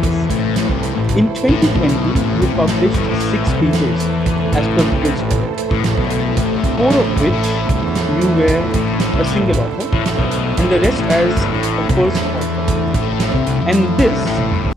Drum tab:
HH |x-x-x-x-x-x-x-x-|x-x-x-x-x-x-x-x-|x-x-x-x-x-x-x-x-|x-x-x-x-x-x-x-x-|
SD |----o-------o---|----o-------o---|----o-------o---|----o-------o---|
T1 |----------------|----------------|----------------|----------------|
T2 |----------------|----------------|----------------|----------------|
FT |----------------|----------------|----------------|----------------|
BD |o-o--o--o--o-o--|o-o---o---o-----|o-o--o--o--o-o--|o-o---o---o-----|

HH |x-x-x-x-x-x-x-x-|x-x-x-x-x-x-x-x-|x-x-x-x-x-x-----|
SD |----o-------o---|----o-------o---|----o-------o---|
T1 |----------------|----------------|-------------o--|
T2 |----------------|----------------|--------------o-|
FT |----------------|----------------|---------------o|
BD |o-o--o--o--o-o--|o-o---o---o-----|o-o--o----o-----|